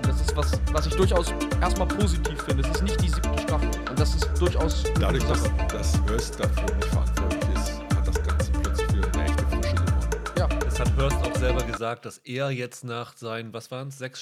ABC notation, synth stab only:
X:1
M:4/4
L:1/16
Q:"Swing 16ths" 1/4=122
K:Dm
V:1 name="Synth stab"
z8 z2 [A,DF] [A,DF] z [A,DF] z2 | z8 z2 [A,DF] z2 [A,DF] z2 | z8 z2 [A,DF] z2 [A,DF] z2 | z8 z2 [A,DF] z2 [A,DF] z2 |
z8 z2 [A,DF] z2 [A,DF] z2 | z8 z2 [A,DF] z2 [A,DF] z2 |]